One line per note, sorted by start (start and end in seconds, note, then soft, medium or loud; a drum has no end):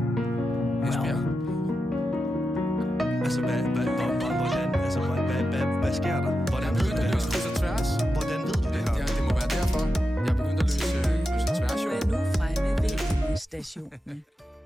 0.00 0.59 A#2 medium
0.00 0.81 C#3 medium
0.00 1.02 F3 medium
0.17 1.26 A#3 loud
0.38 1.25 C#4 medium
0.60 1.26 A#2 medium
0.82 1.26 C#3 loud
1.04 1.26 F3 medium
1.26 2.33 D#3 medium
1.47 2.55 F#3 medium
1.69 2.76 A#3 medium
1.92 3.00 C#4 loud
2.13 3.00 D#4 medium
2.34 3.00 D#3 medium
2.56 3.00 F#3 medium
2.78 3.00 A#3 medium
3.00 4.07 B2 medium
3.00 3.18 D#4 medium
3.00 3.18 D#5 loud
3.21 4.29 D#3 medium
3.21 3.40 B3 medium
3.21 3.39 B4 medium
3.43 4.51 F#3 medium
3.43 3.84 D#4 medium
3.43 3.84 D#5 medium
3.65 4.74 B3 medium
3.86 4.05 C#4 medium
3.86 4.73 D#4 medium
3.86 4.05 C#5 medium
4.08 4.73 B2 medium
4.08 4.27 D#4 medium
4.08 4.26 D#5 medium
4.30 4.74 D#3 medium
4.30 4.49 F4 medium
4.30 4.48 F5 medium
4.52 4.74 F#3 medium
4.52 4.70 D#4 medium
4.52 4.70 D#5 loud
4.73 5.80 F#2 medium
4.73 4.92 C#4 medium
4.73 4.92 C#5 loud
4.95 6.03 C#3 medium
4.95 5.14 A#3 medium
4.95 5.13 A#4 medium
5.16 6.25 F#3 medium
5.16 5.58 D#4 medium
5.16 5.58 D#5 medium
5.39 6.48 A#3 loud
5.60 6.47 C#4 medium
5.60 5.79 C#4 medium
5.60 5.79 C#5 medium
5.82 6.47 F#2 medium
5.82 6.01 D#4 medium
5.82 6.00 D#5 medium
6.04 6.48 C#3 medium
6.04 6.23 F4 medium
6.04 6.22 F5 medium
6.26 6.48 F#3 medium
6.26 6.44 D#4 medium
6.26 6.44 D#5 medium
6.47 6.71 A#1 loud
6.47 7.55 A#2 loud
6.47 6.66 C#4 medium
6.47 6.66 C#5 loud
6.47 kick loud
6.47 closed hi-hat medium
6.69 6.79 A#2 loud
6.69 7.77 C#3 medium
6.69 6.88 A#3 medium
6.69 6.87 A#4 medium
6.80 7.03 A#1 loud
6.80 kick loud
6.91 7.98 F3 medium
6.91 7.32 D#4 medium
6.91 7.32 D#5 medium
7.02 7.12 A#2 loud
7.12 7.34 A#1 loud
7.12 8.21 A#3 loud
7.12 kick loud
7.24 closed hi-hat medium
7.31 8.21 C#4 medium
7.31 7.52 C#5 medium
7.31 snare loud
7.31 clap medium
7.31 closed hi-hat medium
7.35 7.53 C#4 medium
7.35 closed hi-hat medium
7.56 7.90 G#1 loud
7.56 8.21 A#2 medium
7.56 7.75 D#4 medium
7.56 7.74 D#5 medium
7.56 kick medium
7.56 closed hi-hat medium
7.78 8.21 C#3 medium
7.78 7.96 F4 medium
7.78 7.96 F5 medium
7.78 closed hi-hat medium
7.89 8.06 A#2 medium
7.99 8.21 F3 medium
7.99 8.18 D#4 medium
7.99 8.18 D#5 medium
7.99 closed hi-hat medium
8.05 8.20 G#1 loud
8.21 9.28 D#3 medium
8.21 8.40 C#4 medium
8.21 8.39 C#5 loud
8.21 closed hi-hat medium
8.43 9.50 F#3 medium
8.43 8.62 A#3 medium
8.43 8.61 A#4 medium
8.54 8.77 D#2 loud
8.54 kick loud
8.54 closed hi-hat medium
8.65 9.72 A#3 medium
8.65 9.06 D#4 medium
8.65 9.06 D#5 medium
8.76 8.86 A#2 loud
8.87 9.21 D#1 loud
8.87 9.96 C#4 medium
8.87 kick loud
8.87 closed hi-hat medium
9.08 9.27 C#4 medium
9.08 9.95 D#4 medium
9.08 9.26 C#5 medium
9.08 snare medium
9.08 closed hi-hat medium
9.19 9.29 D#2 loud
9.30 9.61 F#1 loud
9.30 9.95 D#3 medium
9.30 9.49 D#4 medium
9.30 9.48 D#5 medium
9.30 kick medium
9.41 closed hi-hat medium
9.51 9.95 F#3 medium
9.51 9.70 F4 medium
9.51 9.70 F5 medium
9.51 snare loud
9.51 clap medium
9.63 9.94 D#1 loud
9.63 kick loud
9.63 closed hi-hat medium
9.68 closed hi-hat medium
9.73 9.95 A#3 medium
9.73 9.92 D#4 medium
9.73 9.92 D#5 medium
9.73 closed hi-hat medium
9.73 open hi-hat medium
9.79 closed hi-hat soft
9.95 10.19 B1 loud
9.95 10.14 D#4 medium
9.95 10.14 D#5 loud
9.95 kick loud
9.95 closed hi-hat medium
10.17 10.27 B2 loud
10.17 10.36 B3 medium
10.17 10.35 B4 medium
10.28 10.59 F#2 loud
10.28 kick loud
10.39 10.80 D#4 medium
10.39 10.80 D#5 medium
10.60 10.94 B1 loud
10.60 kick loud
10.71 closed hi-hat medium
10.78 11.00 C#5 medium
10.78 snare loud
10.78 clap medium
10.78 closed hi-hat medium
10.83 11.01 C#4 medium
10.83 closed hi-hat medium
10.93 11.03 D#2 loud
11.04 11.49 B1 loud
11.04 11.23 D#4 medium
11.04 11.22 D#5 medium
11.04 kick medium
11.04 closed hi-hat medium
11.26 11.44 F4 medium
11.26 11.44 F5 medium
11.26 closed hi-hat medium
11.47 11.60 F#3 loud
11.47 11.66 D#4 medium
11.47 11.66 D#5 loud
11.47 closed hi-hat medium
11.58 11.69 B1 loud
11.69 11.88 C#4 medium
11.69 11.87 C#5 loud
11.69 closed hi-hat medium
11.91 12.09 A#3 medium
11.91 12.09 A#4 medium
12.01 12.33 F#2 loud
12.01 kick loud
12.01 closed hi-hat medium
12.13 12.54 D#4 medium
12.13 12.53 D#5 loud
12.34 12.76 F#1 loud
12.34 kick loud
12.34 closed hi-hat medium
12.56 12.75 C#4 medium
12.56 12.74 C#5 medium
12.56 closed hi-hat medium
12.78 13.01 F#1 loud
12.78 kick medium
12.89 closed hi-hat medium
12.99 13.10 F1 loud
12.99 13.18 F4 medium
12.99 13.18 F5 medium
12.99 snare loud
12.99 clap medium
13.10 13.34 F#1 loud
13.10 kick medium
13.10 closed hi-hat medium
13.21 13.40 D#4 medium
13.21 13.39 D#5 medium
13.32 13.40 A#2 loud